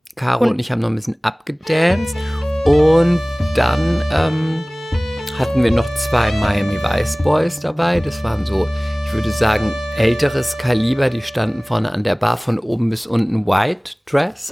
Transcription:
1.64 A4
1.90 D2 B4, tombak dum
2.03 tombak ka
2.15 A4, tombak tek
2.42 C#5
2.65 C#2 D5, tombak dum
2.73 E5
2.79 D5
2.91 tombak tek
3.03 tombak ka
3.16 tombak ka
3.40 D2 D5, tombak dum
3.54 tombak ka
3.66 tombak tek
4.16 D3 A4, tombak dum
4.42 tombak tek
4.55 tombak ka
4.67 A4, tombak ka
4.92 D2 B4, tombak dum
5.04 tombak ka
5.17 A4, tombak tek
5.44 C#5
5.68 C#2 D5, tombak dum
6.05 tombak ka
6.19 E5, tombak ka
6.43 D2 D5, tombak dum
6.57 tombak ka
6.68 tombak tek
7.19 D3, tombak dum
7.45 tombak tek
7.57 tombak ka
7.69 tombak tek
7.82 tombak ka
7.94 D2 D5, tombak dum

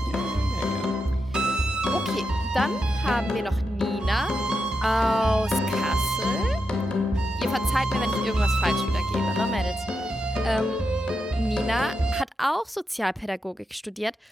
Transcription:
Already playing: C2 C6
0.12 G3 C4 E4 G4 C6, davul high
0.19 C#6
0.25 C6, davul high
0.34 G2 C6, davul low
0.50 davul high
0.62 G3 C4 E4 G4, davul high
0.82 G3 C4 E4 G4, davul high
1.05 C2, davul low
1.34 G3 C4 E4 G4 E6, davul high
1.47 davul high
1.58 G2, davul low
1.73 davul high
1.83 G3 C4 E4 G4 C#6, davul high
2.06 G3 C4 E4 G4 C6, davul high
2.28 F2 A#5, davul low
2.57 G#3 C4 F4 G#4 C6, davul high
2.71 davul high
2.81 C2 G#5, davul low
2.95 davul high
3.06 G#3 C4 F4 G#4 E5, davul high
3.27 G#3 C4 F4 G#4, davul high
3.50 F2, davul low
3.67 davul high
3.79 G#3 C4 F4 G#4, davul high
3.94 davul high
4.01 C2 C#6, davul low
4.18 davul high
4.28 G#3 C4 F4 G#4 C6, davul high
4.50 G#3 C4 F4 G#4 C#6, davul high
4.62 davul high
4.71 C2 C6, davul low
5.00 G3 C4 E4 A#5, davul high
5.04 G4
5.15 davul high
5.22 G2 G#5, davul low
5.38 davul high
5.47 G3 C4 A#5
5.51 E4 G4, davul high
5.69 G3 C4 E4 C6, davul high
5.73 G4
5.93 C2, davul low
6.22 G3 C4 E4 G4, davul high
6.34 davul high
6.43 G2, davul low
6.58 davul high
6.69 G3 C4 E4 G4, davul high
6.91 G3 C4 E4 G4, davul high
7.12 F2, davul low
7.16 A#5
7.41 G#3 C4 F4 G#4, davul high
7.46 C6
7.54 davul high
7.64 C2, davul low
7.78 davul high
7.92 G#3 C4 F4 G#4, davul high
7.96 C#6
8.13 G#3 C4 F4 G#4 C6, davul high
8.21 C#6
8.27 C6
8.34 C2 E6, davul low
8.51 davul high
8.65 G3 C4 E4 G4 C#6, davul high
8.88 G2 C6, davul low
9.07 C6
9.13 G3 C4 E4 G4 A#5, davul high
9.36 G3 C4 E4 G4, davul high
9.47 davul high
9.57 F2 F5, davul low
9.87 A3 C4 F4 A4 F#5, davul high
10.00 davul high
10.10 C2 F5, davul low
10.23 davul high
10.35 A3 C4 F4 A4 D#5, davul high
10.56 A3 C4 F4 A4 C#5, davul high
10.79 F2 C5, davul low
11.08 A3 C4 F4 A4 D#5, davul high
11.20 davul high
11.31 C2 F5, davul low
11.45 davul high
11.57 A3 C4 F4 A4, davul high
11.79 A3 C4 F4 A4, davul high
11.99 D#2 F5, davul low

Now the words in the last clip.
Ja, ja, ja, ja. Okay, dann haben wir noch Nina aus Kassel. Ihr verzeiht mir, wenn ich irgendwas falsch wiedergebe, ne, Mädels? Ähm, Nina hat auch Sozialpädagogik studiert